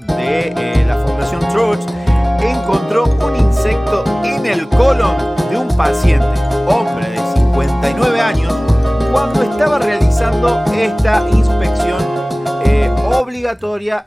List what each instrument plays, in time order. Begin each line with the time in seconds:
0.08 nylon-string guitar F3 D#4 G#4 C5, cavaquinho D#4 G#4 C5 F5, pandeiro, surdo
0.26 cavaquinho G#4 C5 F5, pandeiro
0.41 muted cavaquinho stroke, pandeiro
0.56 nylon-string guitar D#4 G#4 C5, cavaquinho G#4 C5 F5, pandeiro
0.75 nylon-string guitar C3, pandeiro, surdo
0.92 cavaquinho G#4 C5 F5, pandeiro
1.07 cavaquinho D#4 G#4 C5 F5, nylon-string guitar D#4 G#4 C5, pandeiro
1.22 nylon-string guitar C#4 G#4 C5, cavaquinho G#4 C5 F5, pandeiro
1.41 nylon-string guitar F3, cavaquinho A#4 C#5 F5 G#5, pandeiro, surdo
1.58 cavaquinho C#5 F5 G#5, pandeiro
1.73 nylon-string guitar C#4 G#4 C5, muted cavaquinho stroke, pandeiro
1.88 pandeiro
2.06 nylon-string guitar F3 C#4 G#4 C5, cavaquinho A#4 C#5 F5 G#5, pandeiro, surdo
2.24 cavaquinho C#5 F5 G#5, pandeiro
2.38 nylon-string guitar C#4 G#4 C5, cavaquinho A#4 C#5 F5 G#5, pandeiro
2.54 cavaquinho C#5 F5 G#5, pandeiro
2.73 nylon-string guitar D#3 C#4 G4 A#4, cavaquinho D#4 G4 C#5 D#5, pandeiro, surdo
2.91 cavaquinho G4 C#5 D#5, pandeiro
3.05 nylon-string guitar C#4 G4 A#4, muted cavaquinho stroke, pandeiro, surdo
3.20 nylon-string guitar C#4 G4 A#4, cavaquinho G4 C#5 D#5, pandeiro
3.39 nylon-string guitar A#2, pandeiro, surdo
3.57 cavaquinho G4 C#5 D#5, pandeiro
3.71 nylon-string guitar C#4 G4 A#4, cavaquinho D#4 G4 C#5 D#5, pandeiro
3.86 cavaquinho G4 C#5 D#5, pandeiro
4.05 nylon-string guitar G#3 D#4 F4 C5, cavaquinho F4 G#4 C5 F5, pandeiro, surdo
4.23 cavaquinho G#4 C5 F5, pandeiro
4.37 nylon-string guitar D#4 F4 C5, muted cavaquinho stroke, pandeiro
4.53 pandeiro
4.71 nylon-string guitar D#3 D#4 F4 C5, cavaquinho F4 G#4 C5 F5, pandeiro, surdo
4.88 cavaquinho G#4 C5 F5, pandeiro
5.03 nylon-string guitar D#4 F4 C5, cavaquinho F4 G#4 C5 F5, pandeiro
5.18 cavaquinho G#4 C5 F5, pandeiro
5.36 nylon-string guitar F3 D#4 G#4 C5, cavaquinho D#4 G#4 C5 F5, pandeiro, shaker, surdo
5.54 cavaquinho G#4 C5 F5, pandeiro, shaker
5.69 muted cavaquinho stroke, pandeiro, shaker, surdo
5.84 nylon-string guitar D#4 G#4 C5, cavaquinho G#4 C5 F5, pandeiro, shaker
6.04 nylon-string guitar C3, pandeiro, shaker, surdo
6.20 nylon-string guitar D#4 G#4 C5, cavaquinho G#4 C5 F5, pandeiro, shaker
6.35 cavaquinho D#4 G#4 C5 F5, pandeiro, shaker
6.50 cavaquinho G#4 C5 F5, pandeiro, shaker
6.69 nylon-string guitar F3 C#4 G#4 C5, cavaquinho A#4 C#5 F5 G#5, pandeiro, shaker, surdo
6.85 cavaquinho C#5 F5 G#5, pandeiro, shaker
7.00 muted cavaquinho stroke, pandeiro
7.16 nylon-string guitar C#4 G#4 C5, cavaquinho C#5 F5 G#5, pandeiro, shaker
7.36 nylon-string guitar F3, pandeiro, shaker, surdo
7.52 nylon-string guitar C#4 G#4 C5, cavaquinho C#5 F5 G#5, pandeiro, shaker
7.67 cavaquinho A#4 C#5 F5 G#5, pandeiro, shaker
7.82 nylon-string guitar A#3 C#4 G4, cavaquinho C#5 F5 G#5, pandeiro, shaker
8.01 nylon-string guitar D#3, cavaquinho D#4 G4 C#5 D#5, pandeiro, shaker, surdo
8.18 cavaquinho G4 C#5 D#5, pandeiro, shaker
8.33 muted cavaquinho stroke, pandeiro, surdo
8.49 nylon-string guitar A#3 C#4 G4, cavaquinho G4 C#5 D#5, pandeiro, shaker
8.68 nylon-string guitar A#2, pandeiro, shaker, surdo
8.84 cavaquinho G4 C#5 D#5, pandeiro, shaker
9.00 nylon-string guitar A#3 C#4 G4, cavaquinho D#4 G4 C#5 D#5, pandeiro
9.15 cavaquinho G4 C#5 D#5, pandeiro, shaker
9.33 nylon-string guitar G#3 D#4 F4 C5, cavaquinho F4 G#4 C5 F5, pandeiro, shaker, surdo
9.51 cavaquinho G#4 C5 F5, pandeiro, shaker
9.65 nylon-string guitar D#4 F4 C5, muted cavaquinho stroke, pandeiro
9.81 cavaquinho G#4 C5 F5, pandeiro, shaker
9.99 nylon-string guitar D#3, pandeiro, shaker, surdo
10.17 cavaquinho G#4 C5 F5, pandeiro, shaker
10.31 nylon-string guitar D#4 F4 C5, cavaquinho F4 G#4 C5 F5, pandeiro
10.46 cavaquinho G#4 C5 F5, pandeiro, shaker
10.65 nylon-string guitar G#3 D#4 F4 C5, cavaquinho D#4 G#4 C5 F5, pandeiro, shaker, surdo
10.83 cavaquinho G#4 C5 F5, pandeiro, shaker
10.97 muted cavaquinho stroke, pandeiro, shaker, surdo
11.13 nylon-string guitar D#4 F4 C5, cavaquinho G#4 C5 F5, pandeiro, shaker
11.32 nylon-string guitar G#3, pandeiro, shaker, surdo
11.49 cavaquinho G#4 C5 F5, pandeiro, shaker
11.64 cavaquinho D#4 G#4 C5 F5, nylon-string guitar D#4 F4 C5, pandeiro, shaker
11.79 cavaquinho G#4 C5 F5, pandeiro, shaker
11.98 nylon-string guitar C#3 C4 F4 G#4, cavaquinho F4 C5 C#5 F5, pandeiro, shaker, surdo
12.16 cavaquinho C5 C#5 F5, pandeiro, shaker
12.30 nylon-string guitar C4 F4 G#4, muted cavaquinho stroke, pandeiro, shaker
12.45 cavaquinho C5 C#5 F5, pandeiro, shaker
12.65 nylon-string guitar G#3, pandeiro, shaker, surdo
12.81 nylon-string guitar C4 F4 G#4, cavaquinho C5 C#5 F5, pandeiro, shaker
12.96 nylon-string guitar C4 F4 G#4, cavaquinho F4 C5 C#5 F5, pandeiro
13.11 cavaquinho C5 C#5 F5, pandeiro, shaker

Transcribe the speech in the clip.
de eh, la Fundación Troch, encontró un insecto en el colon de un paciente, hombre de 59 años, cuando estaba realizando esta inspección eh, obligatoria